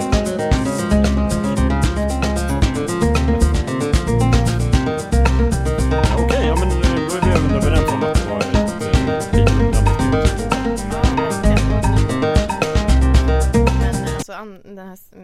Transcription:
Already playing: G#3 F#4 C5
0.00 C4, shaker
0.12 G#3, kick, cross-stick
0.26 F#3, shaker
0.39 D#3, shaker
0.51 C3 F4, kick, shaker
0.55 shaker
0.58 shaker
0.61 shaker
0.64 C#3, shaker
0.67 shaker
0.71 shaker
0.74 shaker
0.78 F3, shaker
0.90 C#2 G#3, shaker
1.04 C3, cross-stick, shaker
1.17 G#3
1.30 C#2 F3, shaker
1.44 C#3, shaker
1.56 C#2 C3, shaker
1.70 C#3
1.83 F3, kick, shaker
1.96 G#3, shaker
2.09 C4, shaker
2.22 G#3, cross-stick
2.36 F3, shaker
2.48 C#3, shaker
2.62 C3 D3 A#3 F4, kick, shaker
2.75 D3, shaker
2.88 F3, shaker
3.01 D2 A#3, shaker
3.15 C3, cross-stick, shaker
3.28 A#3
3.41 D2 F3, shaker
3.54 D3, kick, shaker
3.67 C3, shaker
3.81 D3, shaker
3.93 F3, kick, shaker
4.06 A#1 A#3, shaker
4.20 C4, shaker
4.33 A#3, kick, cross-stick, shaker
4.46 F3, kick, shaker
4.60 D3, shaker
4.73 C3, kick, shaker
4.86 D#3
4.99 G3, shaker
5.12 C2 A#3, shaker
5.25 C3, cross-stick, low woodblock, shaker
5.39 A#3
5.52 C2 G3, shaker
5.65 D#3, shaker
5.78 C2 C3, shaker
5.91 D#3, low woodblock
5.98 low woodblock
6.04 G3, kick, low woodblock, shaker
6.11 low woodblock
6.17 A#3, shaker
6.30 C4, cross-stick, shaker
6.43 A#3
6.56 G3, low woodblock, shaker
6.70 D#3, shaker
6.83 C3, kick, shaker
6.97 D#3
7.09 F3, shaker
7.22 F1 G#3, low woodblock, shaker
7.31 shaker
7.35 C3, cross-stick, shaker
7.40 shaker
7.49 G#3
7.61 F1 F3, shaker
7.75 D#3, kick, shaker
7.88 C3, low woodblock, shaker
8.01 D#3
8.15 F3, kick, shaker
8.28 G#3
8.41 C4, cross-stick, shaker
8.54 G#3, kick, low woodblock
8.67 F3, shaker
8.80 D#3, shaker
8.94 C3, kick, shaker
9.07 D#3
9.20 G3, shaker
9.33 G1 A#3, shaker
9.46 C3, cross-stick, shaker
9.59 A#3
9.73 G1 G3, shaker
9.86 D#3, low woodblock, shaker
9.99 G1 C3, shaker
10.12 D#3
10.25 G3, kick, shaker
10.38 A#3, shaker
10.51 C4, cross-stick, low woodblock, shaker
10.65 A#3
10.77 G3, shaker
10.91 D#3, shaker
11.04 C3, kick, shaker
11.17 D#3, low woodblock
11.30 G3, shaker
11.43 G#1 G#3, shaker
11.57 C3, cross-stick, shaker
11.70 G#3
11.83 G#1 G3, low woodblock, shaker
11.96 D#3, kick, shaker
12.09 C3, shaker
12.22 D#3
12.35 G#3, kick, shaker
12.49 G3, low woodblock, shaker
12.62 D#3, cross-stick, shaker
12.75 G#3, kick
12.88 C2 C3, kick, shaker
13.01 C3, shaker
13.14 C3, kick, closed hi-hat, shaker
13.28 D#3
13.41 G3, shaker
13.53 C2 A#3, closed hi-hat, shaker
13.67 C3, cross-stick, closed hi-hat, low woodblock, shaker
13.80 A#3, closed hi-hat
13.93 C2 G3, shaker
14.06 D#3, closed hi-hat, shaker
14.19 closed hi-hat

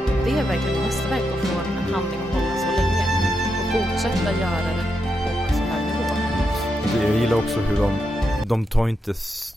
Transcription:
Already playing: E3 G3 C4 G4 C5
0.07 C2 C3 E5, kick, ride
0.30 G3
0.52 G4, ride
0.75 E3
0.96 C4, ride
1.20 G4
1.42 C3, snare, ride
1.65 G3
1.88 G4, ride
2.11 E3
2.33 C4 A5, kick, ride
2.56 G4
2.77 F1 F3 A3 A4, kick
3.00 A3
3.21 F4, ride
3.45 A3
3.68 C4 G5
3.90 F4
4.12 F3 F5, snare, ride
4.36 A3
4.59 F4, ride
4.80 A3
5.03 C4 G5, ride
5.27 F4
5.49 D2 D3 A3 D4 A4 D5 A5, kick, ride
5.72 A3
5.94 F4, ride
6.16 A3
6.38 D4, kick
6.61 F4
6.83 D3, snare, ride
7.07 A3
7.30 F4, ride
7.53 A3
7.75 D4 A5, kick, ride
8.00 F4
8.22 C2 C3 E3 G3 C4 G4 C5, kick

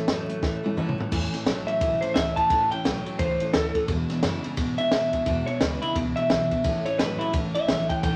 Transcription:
Already playing: A3
0.07 F#2 A2 E3 F#3 A3 C#4 E4, snare, closed hi-hat
0.28 A2 F#3 A3 C#4 E4, muted upright bass stroke, closed hi-hat
0.42 E2 A2 E3 A3 C#4 E4, kick, snare
0.63 A2 E3 A3 C#4 E4, muted upright bass stroke, high tom
0.77 G#2 A2 E3 A3 C#4 E4, mid tom
0.89 mid tom
0.98 A2 E3 A3 C#4 E4, muted upright bass stroke, floor tom
1.11 E2 A2 E3 A3 C#4 E4, kick, crash
1.32 A2 E3 A3 C#4 E4, muted upright bass stroke, snare, ride
1.46 A1 A2 E3 F#3 A3 C#4 E4, snare, ride
1.67 A2 F#3 A3 C#4 E4 E5, muted upright bass stroke, ride
1.80 B1 A2 E3 A3 C#4 E4, kick, ride
2.01 A2 E3 A3 C#4 E4 C5, muted upright bass stroke, ride
2.14 C#2 A2 E3 A3 C#4 E4 E5, snare, ride
2.36 A2 E3 A3 C#4 E4 A5, muted upright bass stroke, kick, ride
2.50 A1 A2 E3 A3 C#4 E4, kick, ride
2.71 A2 E3 A3 C#4 E4 G5, muted upright bass stroke, ride
2.84 B1 A2 E3 F#3 A3 C#4 E4, snare, ride
3.05 A2 F#3 A3 C#4 E4, muted upright bass stroke, ride
3.19 C#2 A2 E3 A3 C#4 E4 C5, kick, ride
3.40 A2 E3 A3 C#4 E4, muted upright bass stroke, ride
3.53 D2 A2 E3 A3 C#4 E4 A4, snare, ride
3.75 A2 E3 A3 C#4 E4, muted upright bass stroke, kick, ride
3.88 E2 B2 E3 G#3 D4 E4, kick, ride
4.10 E2 B2 E3 G#3 D4 E4, muted upright bass stroke, snare, ride
4.23 E2 F#2 B2 C#3 E3 G#3 D4 E4, snare, ride
4.44 E2 C#3 E3 G#3 D4 E4, muted upright bass stroke, ride
4.57 E2 G#2 B2 E3 G#3 D4 E4, kick, ride
4.78 E2 B2 E3 G#3 D4 E4 E5, muted upright bass stroke, ride
4.91 E2 G#2 B2 E3 G#3 D4 E4, snare, ride
5.12 E2 B2 E3 G#3 D4 E4, kick, ride
5.26 E2 B2 E3 G#3 D4 E4, kick, ride
5.47 E2 B2 E3 G#3 D4 E4 C#5, muted upright bass stroke, ride
5.61 D2 E2 B2 C#3 E3 G#3 D4 E4 B4, snare, ride
5.82 E2 C#3 E3 G#3 D4 E4, muted upright bass stroke, ride
5.95 C#2 E2 B2 E3 G#3 D4 E4, kick, ride
6.16 E2 B2 E3 G#3 D4 E4 E5, muted upright bass stroke, ride
6.30 B1 E2 B2 E3 G#3 D4 E4, snare, ride
6.51 E2 B2 E3 G#3 D4 E4, muted upright bass stroke, kick, ride
6.64 A1 A2 E3 A3 C#4 E4, kick, ride
6.86 A2 E3 A3 C#4 E4 C#5, muted upright bass stroke, ride
6.99 G#1 A2 E3 F#3 A3 C#4 E4 B4, snare, ride
7.19 A2 F#3 C#4 E4, muted upright bass stroke, ride
7.24 A3
7.33 A1 A2 E3 A3 C#4, kick, ride
7.37 E4
7.54 A2 E3 C#4 E4 E5, muted upright bass stroke, ride
7.58 A3
7.68 A#1 A2 E3 A3 C#4 E4, snare, ride
7.89 A2 E3 A3 C#4 E4 G5, muted upright bass stroke, kick, ride
8.03 A1 A2 E3 A3 C#4 E4 G5, kick, ride

